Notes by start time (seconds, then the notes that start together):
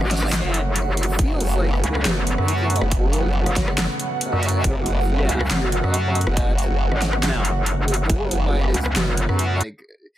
Already playing: C#3 F#3 A3 F#4 F#5
0.01 G#1, cross-stick
0.11 snare, closed hi-hat
0.22 cross-stick
0.32 snare, clap, closed hi-hat
0.44 F#1
0.54 closed hi-hat
0.76 closed hi-hat
0.87 F#1
0.97 closed hi-hat
1.03 closed hi-hat
1.19 F#1 B3, kick, closed hi-hat
1.40 closed hi-hat
1.74 cross-stick
1.84 C#2, closed hi-hat
1.95 cross-stick
2.05 F#1, snare, clap, closed hi-hat
2.27 closed hi-hat
2.38 F#2, cross-stick
2.48 closed hi-hat
2.70 closed hi-hat
2.76 closed hi-hat
2.81 F#1, cross-stick
2.91 kick, closed hi-hat
3.13 closed hi-hat
3.25 F#1
3.46 F#1, cross-stick, closed hi-hat
3.56 kick, snare, closed hi-hat
3.68 cross-stick
3.78 snare, clap, closed hi-hat
4.00 closed hi-hat
4.21 closed hi-hat
4.33 F#2
4.43 closed hi-hat
4.49 closed hi-hat
4.64 F#1 F#4, kick, closed hi-hat
4.86 closed hi-hat
5.19 cross-stick
5.29 C#2, closed hi-hat
5.41 cross-stick
5.51 F#1, snare, clap, closed hi-hat
5.72 closed hi-hat
5.84 F#2, cross-stick
5.94 closed hi-hat
6.15 closed hi-hat
6.21 closed hi-hat
6.27 F#1, cross-stick
6.37 kick, closed hi-hat
6.58 closed hi-hat
6.70 F#1
6.92 G#1, cross-stick
7.02 snare, closed hi-hat
7.13 cross-stick
7.23 snare, clap, closed hi-hat
7.35 F#1
7.45 closed hi-hat
7.66 closed hi-hat
7.78 F#1
7.88 closed hi-hat
7.94 closed hi-hat
8.10 F#1 B3, kick, closed hi-hat
8.31 closed hi-hat
8.64 cross-stick
8.74 C#2, closed hi-hat
8.86 cross-stick
8.96 F#1, snare, clap, closed hi-hat
9.17 closed hi-hat
9.29 F#2, cross-stick
9.39 closed hi-hat
9.61 closed hi-hat